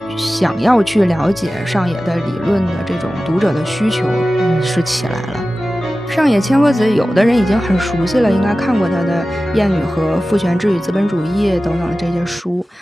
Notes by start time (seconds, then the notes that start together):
Already playing: A1 A2 A3 C#4 E4 A4 C#5 E6
0.00 E4 E5
0.22 C#5 A5
0.46 A1 C#5 A5
0.70 C#5 A5
0.95 A1 C#5 A5
1.20 C#5 A5
1.27 B2
1.32 B3
1.36 D4
1.44 B1 F#3 G#4 B4 D5 F#5 G#5 G#6
1.67 F#4 B4 D5 F#5 F#6
1.92 B1 E4 G#4 B4 D5 E5 F#5 E6
2.17 D4 B4 D5 F#5 D6
2.26 F#2
2.42 F#1 A#3 F#4 A#4 C#5 E5 F#5 A#5
2.67 C#4 C#5 E5 F#5 C#6
2.90 F#1 D4 A#4 C#5 D5 E5 F#5 D6
3.15 C#4 C#5 E5 F#5 C#6
3.22 B2
3.27 B3
3.31 F#4
3.38 B1 D4 B4 D5 F#5 D6
3.63 E4 B4 D5 E5 F#5 E6
3.88 B1 F#4 B4 D5 F#5 F#6
4.12 B4 D5 F#5
4.37 B1 B4 D5 F#5
4.61 B4 D5 F#5
4.85 B1 G#4 B4 D5 F#5
5.09 B4 D5 F#5
5.16 A#2
5.20 C#4
5.25 F#4
5.29 F#4 C#5
5.33 A#1 F#3 F#4 C#5 F#5 F#6
5.57 F4 F5 F6
5.81 D#4 F#4 C#5 D#5 F#5 D#6
6.05 C#4 C#5 C#6
6.12 B2
6.17 D#4
6.21 G#4
6.26 B4
6.30 B1 G#3 G#4 B4 G#5
6.54 B3 B4 B5
6.78 B4 D#5 G#5
7.09 C#3
7.14 C#4
7.19 F4
7.26 C#2 F3 F4 G#4 G#5 G#6
7.50 F#4 F#5 F#6
7.75 F4 B4 C#5 F5 F6
7.99 D#4 D#5 D#6
8.07 F#2
8.16 F#4
8.24 F#2 F#3 A#3 F#4 A#4 A#5
8.48 C#4 C#5 C#6
8.73 A#4 C#5 F#5
9.04 D#3
9.20 D#2 G#4 C#5 G#5 G#6
9.45 F#4 F#5 F#6
9.69 F4 G#4 A#4 C#5 F5 F#5 F6
9.94 D#4 D#5 D#6
10.17 A#1 A#3 F#4 A#4 A#5
10.42 B3 B4 B5
10.67 C#4 A#4 C#5 F#5 C#6
10.93 D#4 D#5 D#6
11.00 C#3
11.05 C#4
11.17 C#2 G#3 F4 G#4 F5 F6
11.69 C#4 C#5 G#5
11.95 B3
12.19 G#1 A#3